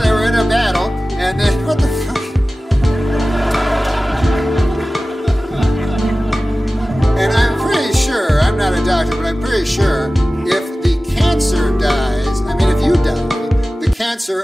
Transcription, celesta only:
X:1
M:4/4
L:1/16
Q:"Swing 16ths" 1/4=86
K:Gdor
V:1 name="Celesta"
z16 | z16 | z8 [cg] [ea]2 [gc'] [ea] [cg]3 | z16 |
z6 [gd'] [fb] [da] [dg]2 [Bf]4- [Bf] |]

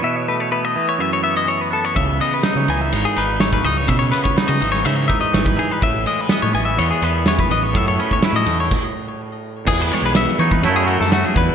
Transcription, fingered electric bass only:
X:1
M:4/4
L:1/16
Q:1/4=124
K:C#m
V:1 name="Fingered electric bass" clef=bass
z16 | C,,2 z3 C, C,,2 G,,, z G,,,4 C,,2 | B,,2 z3 C, G,,,2 C,2 z2 G,,,2 z2 | A,,,2 z3 A,, A,,,2 E,, z E,,4 A,,,2 |
F,,2 z3 A,, E,,2 z8 | E,,2 z B,,,2 z E,2 F,,3 F,,2 z E,, z |]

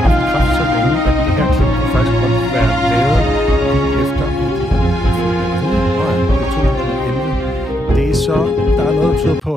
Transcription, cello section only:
X:1
M:7/8
L:1/16
Q:1/4=134
K:Cphr
V:1 name="Cello section" clef=bass
F8 E4 C2 | D8 F6 | E4 D6 z4 | F,8 C6 |
D4 C8 z2 | [K:Fm] F,, z F,, z F,, F,, F,, F,, F,, F,, F,, F,, F,, F,, |]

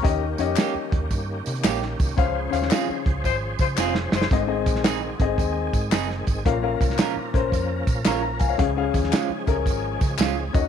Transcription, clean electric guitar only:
X:1
M:4/4
L:1/8
Q:"Swing" 1/4=112
K:Db
V:1 name="Clean electric guitar"
z2 [B,D=G] z3 [B,DG] z | z2 [CFA] z3 [CFA] z | z2 [CEA] z3 [CEA] z | z2 [DFB] z3 [DFB] z |
z2 [A,DF] z3 [A,DF] z |]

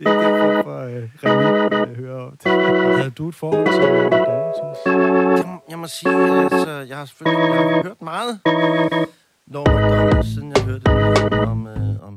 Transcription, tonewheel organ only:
X:1
M:4/4
L:1/16
Q:1/4=100
K:G#phr
V:1 name="Tonewheel organ"
[G,DB]4 z4 [G,DB]3 [G,DB] z4 | [F,EB]4 z4 [F,EB]3 [F,EB] z4 | [F,CA]4 z4 [F,CA]3 [F,CA] z4 | [E,Dc]4 z4 [E,Dc]3 [E,Dc] z4 |
[G,DB]4 z4 [G,DB]3 [G,DB] z4 |]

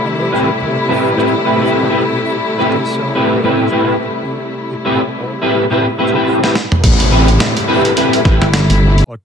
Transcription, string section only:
X:1
M:4/4
L:1/8
Q:"Swing 16ths" 1/4=106
K:Am
V:1 name="String section" clef=bass
[C,G,A,E]8- | [C,G,A,E]8- | [C,G,A,E]6 z2 | [C,G,A,E]8 |]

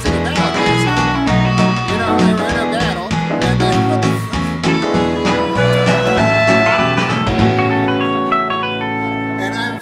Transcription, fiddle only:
X:1
M:4/4
L:1/8
Q:"Swing" 1/4=196
K:A
V:1 name="Fiddle"
z2 E G2 F2 E | ^D F4 z3 | z8 | z6 A2 |
G G B2 d2 e2 | a6 z2 | z8 | z8 |]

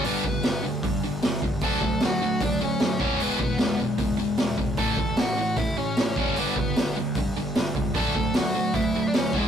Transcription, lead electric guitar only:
X:1
M:4/4
L:1/16
Q:1/4=152
K:Dlyd
V:1 name="Lead electric guitar"
[B,B]2 [B,B]4 z8 z2 | [Aa]4 [Ff]4 [Dd]2 [Cc]4 [Cc]2 | [B,B]2 [B,B]4 z8 z2 | [Aa]4 [Ff]4 [Ee]2 [Cc]4 [Cc]2 |
[B,B]2 [B,B]4 z8 z2 | [Aa]4 [Ff]4 [Ee]3 [Dd] [Cc]2 [G,G]2 |]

